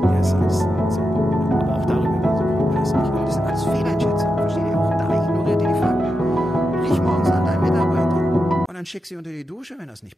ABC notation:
X:1
M:4/4
L:1/16
Q:1/4=83
K:F#dor
V:1 name="Felt piano"
f e F a e F C, a f e F a e F C, a | e E G,, g e E G,, g e E G,, g e E G,, g | f e F b e F F,, b f e F b e F F,, b |]
V:2 name="Felt piano" clef=bass
[F,,,F,,]2 [E,A,]2 [E,A,]2 [E,A,]2 C,,2 [E,A,]2 [E,A,]2 [E,A,]2 | C,,2 [E,G,]2 [E,G,]2 [E,G,]2 G,,2 [E,G,]2 [E,G,]2 [E,G,]2 | B,,,2 [E,B,]2 [E,B,]2 [E,B,]2 F,,2 [E,B,]2 [E,B,]2 [E,B,]2 |]